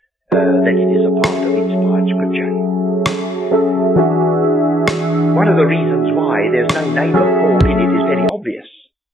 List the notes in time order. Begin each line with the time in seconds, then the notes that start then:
0.32 F#3 C#4 G#4 A4 E5
1.24 cross-stick
3.06 cross-stick
3.51 F#3 C#4 G#4 A4 E5
3.95 E3 D4 F#4 G#4 E5
4.88 cross-stick
6.69 cross-stick
7.13 F#3 C#4 G#4 A4 E5
7.61 kick